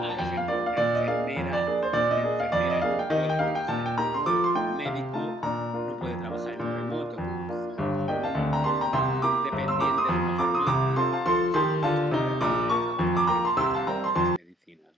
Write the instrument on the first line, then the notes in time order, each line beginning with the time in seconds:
grand piano
0.09 A5
0.19 F2 G5
0.37 F5
0.48 A#3 D4 F4 D5
0.66 F5
0.77 A#2 D4 D5
0.95 D#5
1.07 A#3 D4 G#4 F5
1.36 F2
1.53 D5
1.67 A#3 D4 G#4
1.82 C5
1.93 A#2 D4 D5
2.11 D#5
2.23 A#3 D4 G#4
2.40 F5
2.52 F2 D5
2.70 D#5
2.82 A#3 D4 G#4 F5
2.99 G5
3.10 D#3 G4 D#5
3.29 G5
3.39 A#3 D#4 G4 F5
3.55 G5
3.68 A#2 A5
3.86 G5
3.97 A#3 D#4 G4 A#5
4.14 C6
4.26 F3 A4 D6
4.44 C6
4.55 A3 D#4 F4 G5
4.85 C3 F5
5.13 A3 D#4 F4 A5
5.43 A#2 D4 A#5
5.73 A#3 D4 F4
6.01 F2
6.30 A#3 D4 F4
6.59 A#2 D4
6.90 A#3 D4 F4
7.18 F2
7.48 A#3 D4 F4
7.78 G1 G2
8.08 A#3 D4 G4 D#5 G5
8.23 F5 A5
8.35 D2 D3
8.53 G5 A#5
8.64 A#3 D4 G4 A5 C6
8.81 G5 A#5
8.93 C2 C3 G5 C6
9.22 A#3 E4 G4 A#5 D6
9.52 G1 G2
9.68 C6 E6
9.80 A#3 E4 G4 A#5 D6
9.98 C6 D#6
10.09 F2 F3
10.38 C4 F4 A4 A#5 D6
10.54 C6 D#6
10.67 C2 C3 A#5 D6
10.96 C4 F4 A4 A5 C6
11.13 F5 A5
11.26 F3 A4 A5 C6
11.54 D#3 G4 A5 C6
11.82 D3 F4 F5 A5
12.11 C3 D#4
12.41 A#1 A#2 A#5 D6
12.69 A#3 F4 A#4 A5 C#6
12.99 F2 F3
13.17 A#5 D6
13.27 A#3 F4 A#4 G5 A#5
13.45 A5 C6
13.57 C2 C3 C6 E6
13.74 F5 A5
13.87 G3 C4 A#4 G5 A#5
14.04 A5 C6
14.15 F2 F3 A5 C6